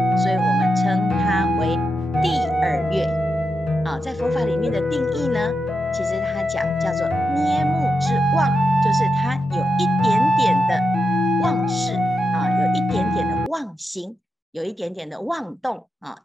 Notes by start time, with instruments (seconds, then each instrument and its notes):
Already playing: harp B2 A3 E4, flute F#5
0.12 harp F#3
0.38 flute G#5
0.60 harp D#4, flute F#5
1.10 harp E2, flute G#5
1.61 harp B2
2.14 harp D#3, flute F#5
2.26 flute G#5
2.31 flute F#5
2.45 flute E5
2.50 flute F#5
2.65 harp G#3, flute E5
3.66 harp D#3
4.18 harp E2, flute B4
4.66 harp B2, flute B4 C#5
5.13 harp E3, flute A4
5.18 flute B4
5.67 harp G#3, flute E5
6.63 harp E3
7.10 harp F#2, flute F#5
7.56 harp C#3
8.05 harp F#3, flute G#5
8.54 harp A3, flute A5
9.50 harp F#3, flute G#5
9.99 harp B2, flute A5
10.46 harp F#3
10.69 flute F#5
10.94 harp E4, flute G#5
11.43 harp B2, flute F#5
11.64 flute G#5
11.70 flute F#5
11.89 harp F#3, flute E5
11.95 flute F#5
12.18 flute G#5
12.40 harp D#4, flute F#5
12.89 harp E2
12.94 flute G#5
13.36 harp B2